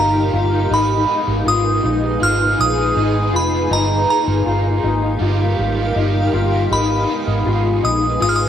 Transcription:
Already playing: G1 G3 A#3 D#4 G4 A#4 F5 A#5
0.00 F4
0.33 G1 F4
0.70 G#1 G#2 D#3 G#3 B3 D#4 G#4 B4 G#5 B5
1.07 B3 D#4 G#4
1.11 G#3
1.28 G#1
1.46 G#1 F4 D#6
1.83 A#1 D#4
2.20 G#1 G#3 B3 D#4 F4 G#4 F6
2.59 A#1 D#6
2.95 G#1 G#3 B3 D#4
2.99 G#4
3.33 F1 F4 B5
3.70 G1 G3 A#3 D#4 F4 G4 A#4 F5 A#5
4.07 D#4 F4 A#5
4.11 A#3
4.27 G1
4.46 G1 F4
4.83 G#1 D#4
5.19 G1 G3 A#3 D#4 F4
5.23 F4
5.59 G#1
5.94 G1 G3 A#3 D#4
5.99 F4
6.33 G1 F4
6.70 G#1 G#2 D#3 G#3 B3 D#4 G#4 B4 G#5 B5
7.07 B3 D#4 G#4
7.11 G#3
7.27 G#1
7.46 G#1 F4
7.83 A#1 D#4 D#6
8.20 G#1 G#3 B3 D#4 F4 D#6
8.24 G#4
8.29 F6
8.36 D#6

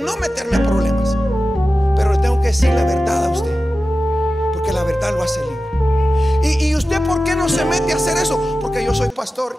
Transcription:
Already playing: E2 E3 A#3 D4 G4 A#4
0.18 muted upright bass stroke
0.51 A1 G3 A#3 C#4
0.59 C#5
1.32 A4
1.55 C#2 F#4
1.66 G4
2.59 D2 C4
2.64 F4 G4
2.69 F4
3.41 A#4
3.74 A4
4.67 A1
4.74 C5
5.46 A#4
5.73 C#2
5.80 A4
6.78 F1
6.85 E4
7.49 D3 C4
7.56 F4 G4 A4
8.61 G4
8.89 A1

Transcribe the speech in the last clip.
no meterme a problemas. Pero le tengo que decir la verdad a usted. Porque la verdad lo hace libre. ¿Y, usted por qué no se mete a hacer eso? Porque yo soy pastor